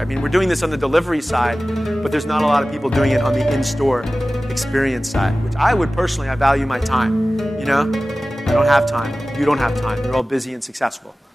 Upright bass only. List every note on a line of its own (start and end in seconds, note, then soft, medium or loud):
0.00 1.09 A1 medium
1.27 2.74 E2 medium
2.93 3.91 A1 medium
4.04 5.02 A1 medium
5.14 6.62 A1 medium
6.80 8.28 E2 medium
8.47 9.45 A1 medium
9.57 10.20 A1 medium